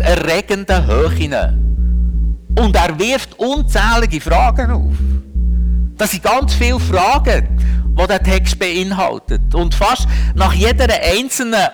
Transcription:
0.00 0.13 A#1 medium
0.70 1.02 C2 loud
1.06 1.24 E2 medium
1.42 1.73 A1 loud
1.77 2.09 A#1 loud
2.13 2.31 A1 medium
2.49 2.81 A#1 medium
3.56 3.88 F1 medium
3.91 4.10 F1 medium
4.27 4.59 A1 medium
4.63 4.95 C#2 loud
4.99 5.17 C2 loud
5.35 5.85 A#1 medium
6.41 6.73 C2 loud
6.78 6.96 E2 medium
7.14 7.45 A1 medium
7.49 7.80 A#1 loud
7.85 8.03 A1 loud
8.20 8.52 A#1 medium
9.28 9.59 F1 loud
9.64 9.81 F1 loud
9.99 10.30 A1 medium
10.35 10.66 C#2 loud
10.70 10.88 C2 loud
11.06 11.10 A#1 medium

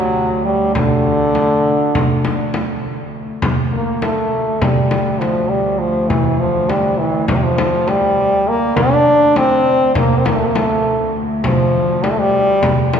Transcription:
0.00 3.42 D2 medium
0.00 0.45 F#3 medium
0.18 darbuka ka soft
0.45 0.74 G3 medium
0.45 darbuka ka soft
0.75 2.79 D3 medium
0.75 frame drum medium
0.75 darbuka dum medium
1.06 darbuka ka soft
1.35 darbuka tek medium
1.35 frame drum medium
1.65 darbuka ka soft
1.95 frame drum medium
1.95 darbuka dum medium
2.10 darbuka ka soft
2.25 darbuka tek medium
2.25 frame drum medium
2.54 darbuka tek medium
2.54 frame drum medium
2.84 darbuka ka soft
3.14 darbuka ka soft
3.42 8.76 D2 medium
3.42 frame drum medium
3.42 darbuka dum medium
3.73 4.04 A#3 medium
4.02 4.63 A3 medium
4.02 darbuka tek medium
4.02 frame drum medium
4.62 5.21 G3 medium
4.62 frame drum medium
4.62 darbuka dum loud
4.77 darbuka ka soft
4.91 darbuka tek medium
4.91 frame drum medium
5.20 5.51 F3 medium
5.20 darbuka tek medium
5.20 frame drum medium
5.50 5.80 G3 medium
5.79 6.10 F3 medium
5.79 darbuka ka soft
6.09 6.41 E3 medium
6.09 frame drum medium
6.09 darbuka dum medium
6.40 6.71 F3 medium
6.69 7.00 G3 medium
6.69 darbuka tek medium
6.69 frame drum medium
6.99 7.28 E3 medium
7.28 7.37 F3 medium
7.28 frame drum medium
7.28 darbuka dum medium
7.36 7.45 G3 medium
7.43 7.90 F3 medium
7.43 darbuka ka soft
7.58 darbuka tek medium
7.58 frame drum medium
7.88 8.50 G3 loud
7.88 darbuka tek medium
7.88 frame drum medium
8.48 8.78 A#3 medium
8.48 darbuka ka soft
8.77 12.99 D2 medium
8.77 9.39 D4 loud
8.77 frame drum medium
8.77 darbuka dum medium
9.36 9.96 C4 medium
9.36 darbuka tek medium
9.36 frame drum medium
9.95 10.20 A#3 medium
9.95 frame drum medium
9.95 darbuka dum loud
10.19 10.28 C4 medium
10.25 10.37 A#3 medium
10.25 darbuka tek medium
10.25 frame drum medium
10.36 10.47 A3 medium
10.45 10.57 A#3 medium
10.55 11.15 A3 medium
10.55 darbuka tek medium
10.55 frame drum medium
11.15 darbuka ka soft
11.43 12.05 F3 medium
11.43 frame drum medium
11.43 darbuka dum loud
11.75 darbuka ka soft
12.03 12.13 G3 medium
12.03 darbuka tek medium
12.03 frame drum medium
12.11 12.20 A3 medium
12.19 12.94 G3 loud
12.34 darbuka ka soft
12.63 frame drum medium
12.63 darbuka dum loud
12.79 darbuka ka soft
12.93 darbuka tek medium
12.93 frame drum medium

